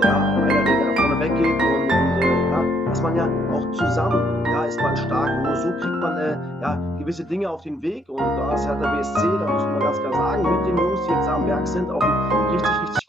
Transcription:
0.02 G1 G2 G5 G6
0.36 A#3 C4 E4
0.50 C6 C7
0.66 A#3 C4 E4 A#5 A#6
0.96 C2 C3 D6 D7
1.29 A#3 C4 E4
1.44 C6 C7
1.60 A#3 C4 E4 A#5 A#6
1.90 F1 F2 A5 A6
2.22 A3 C4 F4 C6 C7
2.56 A3 C4 F4
2.86 C1 C2
3.16 A3 C4 F4
3.49 A3 C4 F4
3.79 A#0 A#1 F5 F6
4.11 A#3 D4 F4 D5 D6
4.45 A#3 D4 F4 A#5 A#6
4.78 C1 C2 A5 A6
5.11 A#3 C4 E4
5.27 G5 G6
5.44 A#3 C4 E4 E5 E6
5.82 F3 C4 F4 F6
5.94 E6
6.02 F5 F6
6.27 C3
6.67 F2
8.18 C#2 A#4 F5 A#5
8.51 G#3 C#4 F4 G#4 F5 G#5
8.84 F5 C#6 F6
9.15 G#2 D#5 D#6
9.47 G#3 C#4 F4 C#5 G#5 C#6
9.81 C5 C6
10.12 C#2 A#4 F#5 A#5
10.44 F#3 A#3 D#4 C#5 A#5 C#6
10.77 C5 C6
11.09 C#2 A#4 F#5 A#5
11.41 F#3 A#3 D#4
12.01 C2 D#5 C6 D#6
12.30 G#3 D#4 C5 G#5 C6
12.64 G#5 D#6 G#6
12.95 F#5 F#6

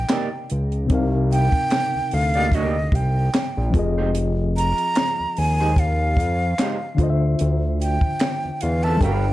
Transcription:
Already playing: C3 C4 D#4 A#4 D#5 G5
0.09 A#3 D#4 G4 D5, snare, clap, closed hi-hat
0.50 C#2, closed hi-hat
0.72 closed hi-hat
0.86 C3 C4, kick, closed hi-hat
0.90 C2 D#4 A#4
0.95 F5
1.32 G5, closed hi-hat
1.52 kick, closed hi-hat
1.70 snare, clap, closed hi-hat
1.95 D2
2.11 D2 F5, open hi-hat
2.34 A#3 D#4 G4 D5, closed hi-hat
2.52 A#3 D#4 G4 D5 D#5, kick, closed hi-hat
2.92 C2 G5, kick, closed hi-hat
3.34 snare, clap, closed hi-hat
3.57 A#1
3.70 F3 C4, kick
3.75 F1 F4 G#4, closed hi-hat
3.79 D#5
3.98 G#3 D#4 G4 C5
4.15 closed hi-hat
4.57 A#5, closed hi-hat
4.78 closed hi-hat
4.95 snare, clap, closed hi-hat
5.20 D#2
5.37 D#2 G#5, open hi-hat
5.61 G#3 D#4 G4 C5
5.76 F5, kick, closed hi-hat
6.17 F2, kick, closed hi-hat
6.58 G#3 D#4 G4 C5, snare, clap, closed hi-hat
6.95 D3 D4, kick
6.99 D2 F4 C5, closed hi-hat
7.03 D#5
7.10 E5
7.39 D2, closed hi-hat
7.82 G5, closed hi-hat
8.01 kick
8.19 snare, clap, closed hi-hat
8.45 E2
8.61 E2 F5, closed hi-hat
8.83 C4 F4 A4 E5 A5
8.97 G3 D4, kick
9.01 G1 D4 G4 A4 B4 F5 G5, closed hi-hat
9.06 F5

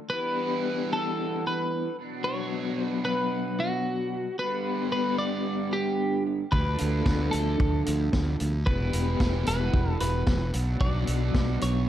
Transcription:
Already playing: F3 A3 D4 F4 A4
0.10 E3 G3 B3 D4 E4 G4 B4
0.93 A4
1.47 B4
1.99 B2 F#3 B3 D4 F#4
2.24 C#5
2.85 B4
3.05 B4
3.60 F#4
4.39 G2 D3 G3 B3 D4 G4 B4
4.92 B4
5.18 D5
5.73 G4
6.51 D2 D3 F3 A3 D4 B4, kick
6.56 A4
6.78 D2, closed hi-hat
7.06 D2, kick, snare
7.31 D2 A4, closed hi-hat
7.60 D2, kick
7.86 D2, closed hi-hat
8.13 D2, kick, snare
8.40 D2, closed hi-hat
8.65 E1 E3 G3 B3 D4 E4 G4 B4, kick
8.93 E1, closed hi-hat
9.20 E1, kick, snare
9.46 E1 B4, closed hi-hat
9.74 E1, kick
10.00 E1 B4, closed hi-hat
10.27 E1, kick, snare
10.52 B1 B2 F#3 B3 D4, closed hi-hat
10.57 F#4
10.80 B1 D5, kick
11.07 B1, closed hi-hat
11.34 B1, kick, snare
11.61 B1 C#5, closed hi-hat

